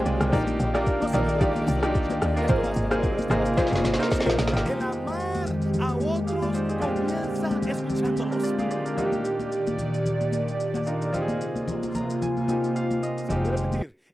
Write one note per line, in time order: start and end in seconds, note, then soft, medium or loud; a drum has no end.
0.00 0.31 D3 medium
0.00 0.29 G#3 medium
0.00 0.35 G#3 medium
0.00 0.31 C4 medium
0.00 0.35 C4 medium
0.00 0.21 D4 medium
0.00 0.06 F4 medium
0.00 0.33 G4 loud
0.00 0.35 G#4 medium
0.00 0.21 A#4 loud
0.00 0.35 C5 medium
0.00 0.06 D5 medium
0.00 0.35 F5 medium
0.00 2.45 G5 medium
0.06 0.20 C2 medium
0.06 0.20 F4 medium
0.06 0.20 D5 medium
0.06 0.31 G#5 medium
0.06 shaker medium
0.21 0.32 C2 medium
0.21 0.31 D4 medium
0.21 0.46 A#4 medium
0.21 cross-stick loud
0.21 shaker medium
0.32 0.59 A#1 loud
0.32 2.47 D#3 medium
0.32 0.66 A#3 medium
0.32 0.66 D4 medium
0.32 0.44 D#4 loud
0.32 0.66 D#4 medium
0.32 0.66 F4 medium
0.32 0.44 G4 medium
0.32 0.66 G4 loud
0.32 0.44 D5 loud
0.32 2.47 D5 medium
0.32 kick loud
0.32 low conga medium
0.32 shaker medium
0.47 high conga medium
0.47 shaker medium
0.60 1.11 A#1 loud
0.60 shaker medium
0.74 1.06 A#3 medium
0.74 1.06 D4 medium
0.74 1.11 D#4 medium
0.74 1.07 D#4 medium
0.74 1.07 F4 medium
0.74 1.11 G4 medium
0.74 1.07 A#4 loud
0.74 1.11 D5 medium
0.74 cross-stick medium
0.74 high conga medium
0.74 shaker soft
0.87 kick medium
0.87 shaker medium
1.02 high conga medium
1.02 shaker medium
1.13 1.65 A#1 loud
1.13 1.36 A#3 medium
1.13 1.36 D4 medium
1.13 1.39 D#4 medium
1.13 1.36 D#4 medium
1.13 1.36 F4 medium
1.13 1.39 G4 medium
1.13 1.36 A#4 loud
1.13 1.39 D5 medium
1.13 low conga medium
1.13 shaker loud
1.29 shaker medium
1.40 1.74 A#3 medium
1.40 1.74 D4 medium
1.40 1.52 D#4 medium
1.40 1.74 D#4 medium
1.40 1.74 F4 medium
1.40 1.52 G4 medium
1.40 1.74 G4 loud
1.40 1.52 D5 loud
1.40 kick loud
1.40 low conga medium
1.40 shaker medium
1.56 high conga medium
1.56 shaker medium
1.67 2.20 C2 loud
1.67 high conga medium
1.67 shaker medium
1.82 2.25 A#3 medium
1.82 2.25 D4 medium
1.82 1.92 D#4 medium
1.82 2.25 D#4 medium
1.82 2.25 F4 medium
1.82 1.92 G4 medium
1.82 2.25 G4 loud
1.82 1.92 D5 medium
1.82 cross-stick loud
1.82 shaker medium
1.95 kick loud
1.95 shaker medium
2.10 high conga medium
2.10 shaker medium
2.22 2.48 D#2 medium
2.22 cross-stick medium
2.22 shaker loud
2.36 2.46 A#3 medium
2.36 2.47 D4 medium
2.36 2.47 D#4 medium
2.36 2.47 F4 medium
2.36 2.47 A#4 loud
2.36 shaker medium
2.49 2.75 G#1 loud
2.49 4.63 C3 medium
2.49 2.82 A#3 medium
2.49 4.63 A#3 medium
2.49 2.82 C4 medium
2.49 2.82 D#4 medium
2.49 2.60 F4 loud
2.49 4.63 F4 medium
2.49 2.82 F4 medium
2.49 2.83 G#4 loud
2.49 2.60 A#4 medium
2.49 2.60 C5 loud
2.49 kick loud
2.49 low conga medium
2.49 shaker medium
2.64 high conga medium
2.64 shaker medium
2.76 3.28 G#1 loud
2.76 shaker medium
2.91 3.23 A#3 medium
2.91 3.23 C4 medium
2.91 3.23 D#4 medium
2.91 3.27 F4 medium
2.91 3.23 F4 medium
2.91 3.23 G#4 medium
2.91 3.27 A#4 medium
2.91 3.28 C5 medium
2.91 cross-stick loud
2.91 high conga medium
2.91 shaker soft
3.03 kick medium
3.03 shaker medium
3.18 high conga medium
3.18 shaker medium
3.30 3.56 G#1 loud
3.30 3.52 A#3 medium
3.30 3.52 C4 medium
3.30 3.52 D#4 medium
3.30 3.55 F4 medium
3.30 3.53 F4 medium
3.30 3.53 G#4 loud
3.30 3.55 A#4 medium
3.30 3.55 C5 medium
3.30 cross-stick loud
3.30 low conga medium
3.30 shaker loud
3.46 shaker medium
3.57 3.90 A#3 medium
3.57 3.90 C4 medium
3.57 3.90 D#4 medium
3.57 3.68 F4 medium
3.57 3.90 F4 medium
3.57 3.90 G#4 medium
3.57 3.68 A#4 medium
3.57 3.68 C5 loud
3.57 kick loud
3.57 snare medium
3.57 low conga medium
3.57 shaker medium
3.67 snare medium
3.72 3.84 F1 loud
3.72 snare medium
3.72 high conga medium
3.72 shaker medium
3.84 3.99 G#1 medium
3.84 snare medium
3.84 high conga medium
3.84 shaker loud
3.94 snare medium
3.98 4.41 A#3 medium
3.98 4.41 C4 medium
3.98 4.41 D#4 medium
3.98 4.08 F4 medium
3.98 4.41 F4 medium
3.98 4.08 A#4 medium
3.98 4.42 A#4 medium
3.98 4.08 C5 medium
3.98 shaker medium
4.03 snare medium
4.11 kick loud
4.11 snare medium
4.11 shaker medium
4.20 snare medium
4.26 4.38 A#1 medium
4.26 4.35 F4 medium
4.26 4.35 A#4 medium
4.26 4.35 C5 medium
4.26 snare loud
4.26 high conga medium
4.26 shaker medium
4.38 4.53 A#1 medium
4.38 snare medium
4.38 shaker medium
4.47 snare loud
4.52 4.65 G#1 loud
4.52 4.62 A#3 medium
4.52 4.63 C4 medium
4.52 4.63 D#4 medium
4.52 4.63 F4 medium
4.52 4.63 G4 medium
4.52 shaker medium
4.57 snare medium
4.64 6.80 F2 medium
4.64 6.80 D#3 medium
4.64 6.77 G#3 medium
4.64 8.94 G#3 medium
4.64 6.24 C4 medium
4.64 6.24 D#4 medium
4.64 6.25 F4 medium
4.64 11.10 G4 medium
4.64 6.25 G4 medium
4.64 low conga medium
4.64 shaker medium
4.80 high conga medium
4.80 shaker soft
4.92 shaker medium
5.07 high conga medium
5.07 shaker soft
5.20 shaker medium
5.34 high conga medium
5.34 shaker medium
5.46 high conga soft
5.46 low conga medium
5.46 shaker medium
5.62 shaker medium
5.73 low conga medium
5.73 shaker medium
5.89 high conga medium
5.89 shaker soft
6.00 high conga medium
6.00 shaker medium
6.16 shaker soft
6.27 6.42 G#4 medium
6.27 6.41 F5 medium
6.27 shaker medium
6.42 6.54 F4 medium
6.42 6.54 D5 medium
6.42 high conga medium
6.42 shaker medium
6.54 6.69 D#4 medium
6.54 6.68 C5 medium
6.54 shaker medium
6.69 6.79 C4 soft
6.69 6.95 G#4 medium
6.69 shaker medium
6.80 8.93 A#2 medium
6.80 8.96 D3 medium
6.80 8.93 G#3 medium
6.80 8.93 C4 medium
6.80 8.96 C4 medium
6.80 8.14 D4 medium
6.80 8.14 F4 medium
6.80 8.14 G4 medium
6.80 low conga medium
6.80 shaker medium
6.96 high conga medium
6.96 shaker soft
7.08 shaker medium
7.23 high conga medium
7.23 shaker soft
7.35 shaker medium
7.51 high conga medium
7.51 shaker medium
7.62 high conga soft
7.62 low conga medium
7.62 shaker medium
7.78 shaker medium
7.89 low conga medium
7.89 shaker medium
8.05 high conga medium
8.05 shaker soft
8.16 high conga medium
8.16 shaker medium
8.31 8.43 D4 soft
8.31 8.43 A#4 medium
8.31 shaker soft
8.43 8.58 F4 medium
8.43 8.58 D5 medium
8.43 shaker medium
8.58 8.70 G#4 medium
8.58 8.70 F5 medium
8.58 high conga medium
8.58 shaker medium
8.71 8.85 F4 medium
8.71 8.85 D5 medium
8.71 shaker medium
8.86 8.96 D4 soft
8.86 9.11 A#4 medium
8.86 shaker medium
8.96 11.12 A#2 medium
8.96 11.12 D#3 medium
8.96 10.82 A#3 medium
8.96 10.83 D4 medium
8.96 10.83 D#4 medium
8.96 10.84 F4 medium
8.96 9.06 F#4 medium
8.96 11.12 D5 medium
8.96 low conga medium
8.96 shaker medium
9.06 10.87 G4 medium
9.12 high conga medium
9.12 shaker medium
9.25 shaker medium
9.39 high conga medium
9.39 shaker soft
9.52 shaker medium
9.67 high conga medium
9.67 shaker medium
9.78 high conga soft
9.78 low conga medium
9.78 shaker medium
9.94 shaker medium
10.06 low conga medium
10.06 shaker medium
10.21 high conga medium
10.21 shaker soft
10.32 high conga medium
10.32 shaker medium
10.48 shaker soft
10.60 shaker medium
10.74 high conga medium
10.74 shaker medium
10.86 11.11 A#3 medium
10.86 11.14 D4 medium
10.86 11.12 D#4 medium
10.86 11.13 F4 soft
10.86 11.14 A#4 medium
10.86 shaker medium
11.02 shaker medium
11.12 13.28 C3 medium
11.12 12.46 A#3 medium
11.12 13.28 A#3 medium
11.12 12.46 C4 medium
11.12 12.46 D#4 medium
11.12 13.28 F4 medium
11.12 12.47 F4 medium
11.12 11.22 G4 medium
11.12 low conga medium
11.12 shaker medium
11.22 12.50 G#4 medium
11.28 high conga medium
11.28 shaker soft
11.41 shaker medium
11.56 high conga medium
11.56 shaker soft
11.68 low conga medium
11.68 shaker medium
11.83 high conga medium
11.83 shaker soft
11.95 12.20 A#5 medium
11.95 high conga soft
11.95 low conga medium
11.95 shaker medium
12.10 shaker medium
12.22 12.47 G#5 medium
12.22 low conga medium
12.22 shaker medium
12.37 high conga medium
12.37 shaker soft
12.48 13.30 A#3 medium
12.48 13.28 C4 medium
12.48 13.28 D#4 medium
12.48 13.29 F4 medium
12.48 13.30 G4 medium
12.48 12.74 G#5 medium
12.48 high conga medium
12.48 shaker medium
12.64 shaker soft
12.76 13.01 F5 medium
12.76 shaker medium
12.91 high conga medium
12.91 shaker medium
13.03 13.28 D#5 medium
13.03 shaker medium
13.18 shaker medium
13.29 13.83 F1 medium
13.29 13.83 D#3 medium
13.29 13.83 G#3 medium
13.29 13.83 C4 medium
13.29 13.83 D#4 medium
13.29 13.83 F4 medium
13.29 13.83 G4 medium
13.29 low conga medium
13.29 shaker medium
13.45 high conga medium
13.45 shaker soft
13.57 shaker medium
13.72 high conga medium
13.72 shaker soft